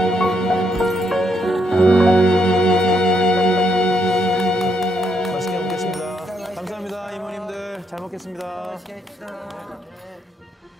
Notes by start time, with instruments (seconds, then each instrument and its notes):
Already playing: grand piano F#2 C#3 A#3 F#4 A#4 C#5 F#5, cello F#3, violin A#4 F#5
0.21 grand piano C#6
0.50 grand piano F#5
0.80 grand piano A#4
1.11 grand piano C#5
1.43 grand piano F#4
1.71 grand piano F#2, cello F#3, violin A#4 F#5
1.79 grand piano F#3
1.86 grand piano A#3
1.93 grand piano F#4
2.00 grand piano C#5
2.07 grand piano F#5